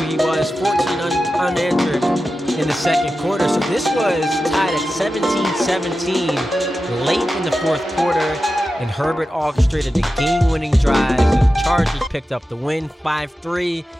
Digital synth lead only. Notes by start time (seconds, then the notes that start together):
0.19 D#5
0.65 G#5
1.11 G#5
2.85 F5
2.94 F5
3.86 G5
4.23 G5
4.32 G5
4.68 C6
4.77 C6
5.23 C6
6.52 C#5
6.61 C#5
7.52 D#5
7.98 G#5
8.43 G#5
10.18 F5
10.27 F5
11.19 G5
11.56 G5
11.65 G5
12.01 C6